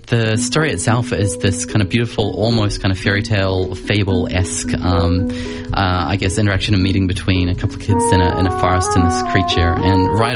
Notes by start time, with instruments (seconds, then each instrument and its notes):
0.34 kalimba B3
0.62 kalimba G#4
0.88 kalimba B3
1.16 kalimba B4
1.43 kalimba B3
1.70 kalimba G#4
2.23 kalimba C#4
2.50 kalimba F#4
3.04 kalimba A#3
3.58 kalimba F#4
3.84 kalimba C#4
4.11 upright bass G#1, kalimba B3
4.38 kalimba G#4
4.64 kalimba B3
4.91 kalimba B4
5.19 kalimba B3
5.45 kalimba G#4
5.99 upright bass A#1, kalimba C#4
6.27 kalimba G#4
6.81 kalimba A#3
7.35 kalimba G#4
7.62 kalimba C#4
7.89 upright bass B1, kalimba B3, flugelhorn A#4
8.30 flugelhorn G#4
8.44 flugelhorn F#4, kalimba G#4
8.84 flugelhorn G#4
8.97 kalimba B3, flugelhorn F#4
9.24 flugelhorn F4
9.51 flugelhorn F#4, kalimba G#4
9.77 upright bass F#1, kalimba C#4, flugelhorn A#4
10.05 kalimba A#4
10.20 flugelhorn G#4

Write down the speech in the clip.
the story itself is this kind of beautiful, almost kind of fairy tale, fable esque, um, uh, I guess, interaction and meeting between a couple of kids in a in a forest and this creature. And right